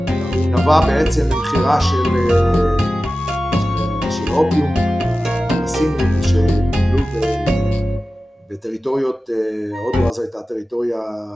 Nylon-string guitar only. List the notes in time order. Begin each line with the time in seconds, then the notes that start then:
0.08 C3 F3 G#3 C4 G4
0.81 F3 G#3 C4 G4
1.07 muted nylon-string guitar stroke
1.56 F3 A#3 C#4 F4
2.05 C3 F3 G#3 C4 G4
2.79 F3 G#3 C4 G4
3.03 muted nylon-string guitar stroke
3.52 F3 G#3 C#4 F4
4.01 C3 F3 G#3 C4 G4
4.75 F3 G#3 C4 G4
5.00 muted nylon-string guitar stroke
5.49 F3 A#3 C#4 F4
5.98 C3 F3 G#3 C4
6.72 F3 G#3 C4 G4
6.98 muted nylon-string guitar stroke
7.46 F3 G#3 C#4 F4
9.93 C3 F3 G#3 C4 G4